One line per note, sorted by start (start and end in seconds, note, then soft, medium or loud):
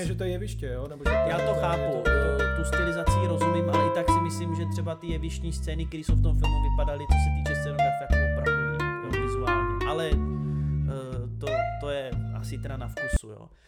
0.05 0.81 A1 medium
1.05 1.81 D2 medium
1.05 1.37 C5 medium
1.05 1.38 E5 medium
1.38 1.70 C5 medium
1.38 1.72 E5 medium
1.72 2.04 C5 medium
1.72 2.06 E5 medium
2.05 2.82 C2 medium
2.05 2.37 A#4 medium
2.05 2.38 D5 medium
2.39 2.71 A#4 medium
2.39 2.72 D5 medium
2.72 3.04 A#4 medium
2.72 3.06 D5 medium
3.06 3.83 G2 medium
3.06 3.38 E4 medium
3.06 3.40 C5 medium
3.41 3.72 E4 medium
3.41 3.73 C5 medium
3.73 4.05 E4 medium
3.73 4.07 C5 medium
4.08 4.83 G2 medium
4.08 6.05 E4 medium
5.09 5.84 C2 medium
6.09 6.85 G1 loud
6.44 7.09 A#5 medium
7.09 7.85 D2 medium
7.09 7.43 G5 medium
7.46 7.77 D5 medium
7.79 8.10 F5 medium
8.10 8.86 D2 medium
8.10 8.44 D5 medium
8.46 8.78 A#4 medium
8.80 9.11 F4 medium
9.11 9.86 G1 medium
9.11 9.45 G4 medium
9.47 9.78 F4 medium
9.81 11.09 F#4 medium
10.12 10.87 D2 loud
11.12 11.88 A1 medium
11.47 12.93 F5 medium
12.12 12.88 A1 medium
12.97 13.16 D5 medium
13.13 13.16 D2 medium